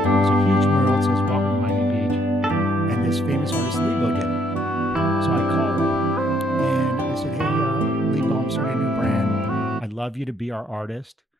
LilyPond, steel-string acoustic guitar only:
\new Staff \with { instrumentName = "Steel-string acoustic guitar" } { \time 6/8 \key g \major \tempo 4. = 49 << { r4 b4 d'8 b8 | r8 b8 d'16 e'16 b8 b8 b8 | r8 d'8 e'4 e'8 d'8 | r8 c'8 e'2 | } \\ { g,4. g4. | g,2. | g,2. | a,2 g,8 a,8 | } >> }